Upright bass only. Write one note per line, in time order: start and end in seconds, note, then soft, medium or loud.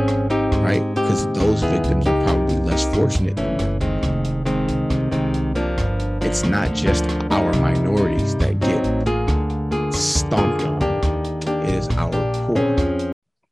0.00 0.48 G#1 medium
0.52 1.14 G#2 medium
1.18 1.38 D#2 medium
1.40 1.60 D#2 medium
1.61 1.82 D#2 medium
1.84 2.24 C#2 loud
2.27 2.89 C2 medium
2.93 3.13 G2 medium
3.15 3.35 G2 medium
3.37 3.57 G1 medium
3.59 4.00 F#1 medium
4.03 4.64 F1 medium
4.69 4.89 C2 medium
4.90 5.10 C2 medium
5.12 5.74 C2 medium
5.78 6.39 G1 medium
6.43 6.64 D2 medium
6.65 6.85 D2 medium
6.87 7.48 D2 medium
7.53 8.14 C2 loud
8.18 8.38 G2 medium
8.40 8.60 G2 medium
8.61 8.82 A#1 medium
8.83 9.24 A1 loud
9.28 9.89 D2 medium
9.94 10.14 F2 medium
10.15 10.35 F2 medium
10.37 10.99 F2 medium
11.03 11.64 D#2 medium
11.68 11.88 A#1 medium
11.90 12.10 A#1 medium
12.12 12.73 A#1 medium
12.78 13.13 F2 medium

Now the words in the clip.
right? Because those victims are probably less fortunate than them. It's not just our minorities that get stomped on, it is our poor,